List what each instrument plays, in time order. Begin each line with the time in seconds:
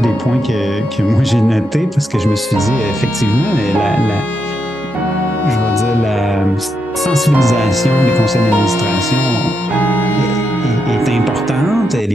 Already playing: string section C#4 G#4
0.03 grand piano F2 A#5, cello G#3, viola C#4, string section F4, violin C#5
0.45 grand piano C#4
0.88 grand piano C#5
1.29 grand piano G#5
1.71 grand piano C#5
2.13 grand piano G#4 C6, violin C5
2.54 grand piano C#2 A#5, string section C#3 F4 G#4, cello F3, viola C#4, violin A#4
2.95 viola A#3
3.35 viola C4
3.75 viola C#4, grand piano F4 C#5 G#5, violin G#4
4.93 grand piano D#2 F#5, cello F#3, string section F#4 A#4, violin F#4
5.35 cello D#3
5.75 cello D#3
6.13 viola F#4, grand piano F#4 A#4
6.95 violin C#5, grand piano C#6
7.34 grand piano A#1 C6, cello F3, string section C#4 F4, viola F4, violin C5
8.52 cello F3, grand piano F4 A#4 A#5, violin A#4
8.92 cello D#3
9.31 cello F3
9.69 grand piano C2 G#5, cello F#3, viola D#4, string section D#4 G#4 F#5, violin G#4
10.08 cello G#3
10.48 cello F3
10.87 cello D#3, viola C4, grand piano F#4 G#4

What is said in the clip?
des points que, que moi j'ai noté parce que je me suis dit, effectivement, la, je vais dire, la sensibilisation des conseils d'administration est, importante, elle